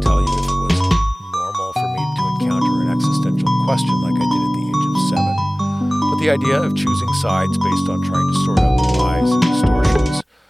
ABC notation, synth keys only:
X:1
M:4/4
L:1/8
Q:1/4=141
K:Bm
V:1 name="Synth keys" clef=bass
z8 | B,, D, F, B, D B,, D, F, | B,, D, F, B, D B,, D, F, | G,, D, G, B, D G,, D, G, |
F,, C, F, ^A, C F,, C, F, | B,, D, F, B, D B,, D, F, |]